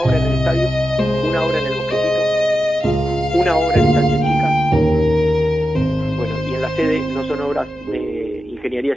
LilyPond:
<<
  \new Staff \with { instrumentName = "Violin" } { \time 3/4 \key aes \major \tempo 4 = 63 ees''4 c''4 ees''4 | f''4. g''8 bes'4 | c''2 r4 | }
  \new Staff \with { instrumentName = "Grand piano" } { \time 3/4 \key aes \major c,4 aes4 <aes' c''>4 | <des, aes f' aes'>4 <d, bes f' aes'>4 <ees, des' ees' g'>4 | aes,,4 c'4 <ees' aes'>4 | }
>>